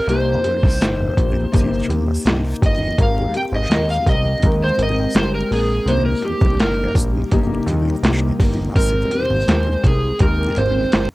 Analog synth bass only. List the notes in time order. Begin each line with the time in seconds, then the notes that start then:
0.07 C2
0.63 C2
0.80 G1
1.17 A#1
1.54 G1
1.89 D#2
2.25 C2
2.62 G1
2.98 G#1
3.52 G#1
3.69 D#2
4.07 C2
4.43 D#2
4.78 G#1
5.15 G1
5.51 A#1
5.86 C2
6.42 C2
6.58 G1
6.95 A#1
7.32 G1
7.66 D#2
8.03 C2
8.40 G1
8.75 G#1
9.30 G#1
9.48 D#2
9.84 C2
10.20 D#2
10.57 G#1
10.93 G1